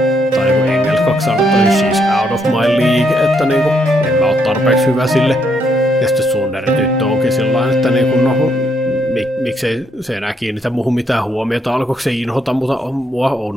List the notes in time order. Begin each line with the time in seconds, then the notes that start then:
Already playing: C3 C4 C5
0.31 C3 C4 C5
0.49 D4
0.67 D#4 D#5
0.84 D#3 D#4 D#5
0.96 F3
1.01 D#3
1.21 F5
1.37 G3 G4 G5
1.65 F4 F5
1.73 D#4 D#5
1.90 G3 G4 G5
2.44 C3 C4 C5
2.63 D5
2.79 D#3 D#4 D#5
2.96 D#3 D#4 D#5
3.15 D#3
3.34 F5
3.51 D#3 D#4 D#5
3.86 D4 D5
4.03 C3 C4 C5
4.38 D4
4.55 C3 C4 C5
4.73 D4
5.08 D#3 D#4 D#5
5.27 C3 C5
5.42 A#3 A#4
5.60 C3 C4 C5
6.66 C3 C4 C5
6.73 D3
6.79 C3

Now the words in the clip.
tai niin kuin englanniksi sanottaisiin she's out of my league, että niin kuin, en mä ole tarpeeksi hyvä sille. Ja sitten Sundere-tyttö onkin sillä että niin kuin, no, mik, miksei se enää kiinnitä muuhun mitään huomiota, alkoiko se inhota mutta on, mua on,